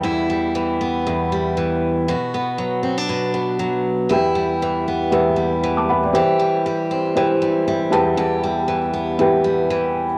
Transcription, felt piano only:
4.10 E4 G4 B4 G5
5.11 E4 G4 B4 E5
5.77 A5 D6
5.89 F#5 B5
6.03 D5 G5
6.13 E4 G4 C5 G5
7.15 E4 G4 C5 G5
7.68 E5
7.90 E4 G4 B4 G5 A5
9.19 E4 G4 B4 G5

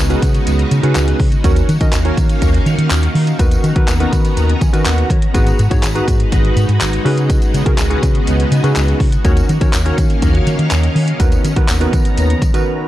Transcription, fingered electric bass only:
0.00 C#2
0.22 C#3
0.47 C#2
0.71 C#3
0.83 C#3
0.96 C#2
1.20 C#3
1.44 D#2
1.69 D#3
1.93 D#2
2.17 D#3
2.42 D#2
2.66 D#3
2.78 D#3
2.91 D#2
3.15 D#3
3.39 D#2
3.64 D#3
3.88 D#2
4.12 D#3
4.37 D#2
4.61 D#3
4.74 D#3
4.86 D#2
5.10 D#3
5.35 G#1
5.59 G#2
5.71 G#2
5.83 G#1
6.08 G#2
6.32 G#1
6.56 G#2
6.69 G#2
6.81 G#1
7.05 C#3
7.54 C#3
7.78 C#2
8.03 C#3
8.27 C#2
8.51 C#3
8.64 C#3
8.76 C#2
9.00 C#3
9.25 D#2
9.49 D#3
9.73 D#2
9.98 D#3
10.22 D#2
10.47 D#3
10.59 D#3
10.71 D#2
10.95 D#3
11.20 D#2
11.44 D#3
11.56 D#3
11.69 D#2
11.93 D#3
12.17 D#2
12.42 D#3
12.54 D#3

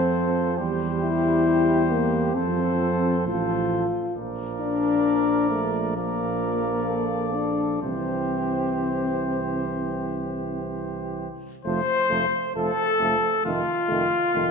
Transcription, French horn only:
Already playing: C4
1.00 E4
1.90 A#3
2.34 C4
3.28 F4
4.60 D4
5.50 A3
5.96 A#3
7.34 D4
7.82 C4
11.65 A3
12.10 A3
12.55 A3
13.00 A3
13.45 A3
13.88 A3
14.33 A3

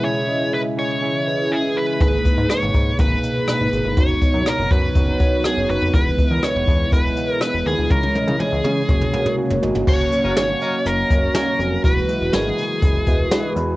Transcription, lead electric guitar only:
0.05 C#5
0.54 B4
0.79 C#5
1.52 G#4
1.77 B4
2.02 B4
2.50 C#5
3.00 B4
3.49 B4
3.98 C#5
4.48 A#4
4.72 B4
5.46 G#4
5.70 B4
5.95 B4
6.32 A#4
6.44 C#5
6.93 B4
7.30 A#4
7.42 B4
7.67 G#4
7.91 A#4
8.40 G#4
9.88 C#5
10.37 C#5
10.86 A#4
11.36 A#4
11.85 B4
12.34 G#4

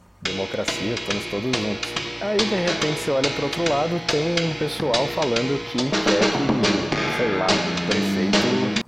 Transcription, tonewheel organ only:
0.68 A#1
1.53 A#1
2.39 A#1
3.24 A#1
4.09 A#1
4.93 A#1
5.78 A#1
6.63 A#1
7.06 D#2
7.49 F2
7.91 G2
8.33 G#2
8.76 A2

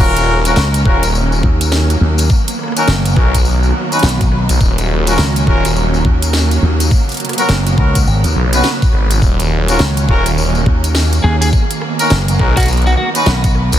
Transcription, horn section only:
0.00 C#4 F4 F#4 A#4
0.46 C#4 F4 F#4 A#4
0.85 C#4 F4 F#4 A#4
2.76 C#4 D#4 F#4 A#4
3.17 C#4 D#4 F#4 A#4
3.92 C#4 D#4 F#4 B4
5.07 C#4 F4 F#4 A#4
5.47 C#4 F4 F#4 A#4
7.38 B3 C#4 F#4 A#4
7.78 B3 C#4 F#4 A#4
8.53 B3 C#4 F#4 B4
9.69 C#4 F4 F#4 A#4
10.09 C#4 F4 F#4 A#4
12.00 C#4 D#4 F#4 A#4
12.39 C#4 D#4 F#4 A#4
13.15 C#4 D#4 F#4 B4

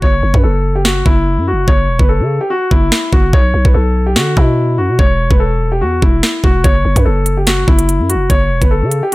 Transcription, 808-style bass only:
0.02 F#1
0.23 F#1
0.34 F#2
0.44 F#1
1.06 F#1
1.37 F#2
1.53 F#1
1.68 F#1
1.88 E1
1.99 F#1
2.20 C#3
2.71 F#1
3.13 F#1
3.33 B1
3.54 B1
3.65 B1
3.75 B1
4.16 D3
4.37 B2
4.78 F#2
4.89 B2
4.99 E1
5.31 E1
5.82 E2
6.02 E1
6.44 E1
6.64 F#1
6.85 F#1
6.96 F#2
7.06 F#1
7.68 F#1
8.00 F#2
8.15 F#1
8.30 F#1
8.51 E1
8.62 F#1
8.82 C#3

